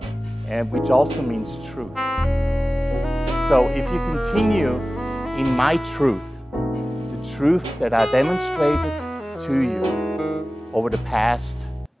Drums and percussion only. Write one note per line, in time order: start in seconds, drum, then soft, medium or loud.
0.01 brush sweep soft
0.01 snare soft
1.10 brush sweep soft
1.10 snare soft
1.10 hi-hat pedal soft
2.18 brush sweep soft
3.27 brush sweep soft
3.27 snare soft
3.27 hi-hat pedal medium
4.36 brush sweep soft
4.36 snare soft
5.44 brush sweep soft
5.44 snare soft
5.44 hi-hat pedal soft
6.53 brush sweep soft
7.64 brush sweep soft
7.64 snare soft
7.64 hi-hat pedal soft
8.74 brush sweep soft
9.83 brush sweep soft
9.83 snare soft
9.83 hi-hat pedal medium
10.92 brush sweep soft
10.92 snare soft